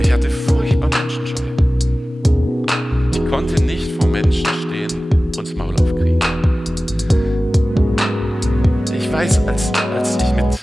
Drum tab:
HH |x---x---x---x---x---x---x---x---|x---x---x---x---x---x---x---xxxx|x---x---x---x---x---x---x---x---|
CP |--------x---------------x-------|--------x---------------x-------|--------x---------------x-------|
BD |o---o-o-------o-----o-----------|o---o-o-------o-----o-----o-----|o---o-o-------o-----o-----------|